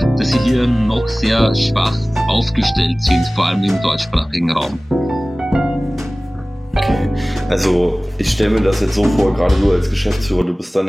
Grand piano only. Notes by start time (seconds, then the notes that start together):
Already playing: D5
0.02 D3 G3 C4 E4
0.33 C5
0.95 A#4
1.38 C#3 F#3 B3 E4
2.16 A5
2.63 G5
3.09 F#5
3.72 E5
4.91 C#3 F#3 B3 E4
5.09 A5
5.39 F#5
5.52 D3 F3 B3 C#4 F5
6.76 G4 C#5 D5 G5
6.88 D3 G#3 C#4 F#4
6.92 F#4 B4 C#5 F#5
9.03 B2 E3 A3 D4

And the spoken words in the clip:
dass sie hier noch sehr schwach aufgestellt sind, vor allem im deutschsprachigen Raum. Also ich stelle mir das jetzt so vor, gerade du als Geschäftsführer, du bist dann